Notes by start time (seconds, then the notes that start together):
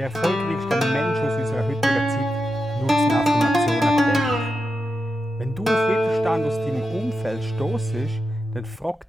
Already playing: A3
0.05 A2
0.15 A3
0.24 G3
0.71 A#3
0.81 A3
1.83 C#4
2.89 D4
3.10 E4
3.26 D4
3.41 C#4
3.55 F4
3.68 E4
3.82 D4
3.98 C#4
4.15 A#3
5.66 A3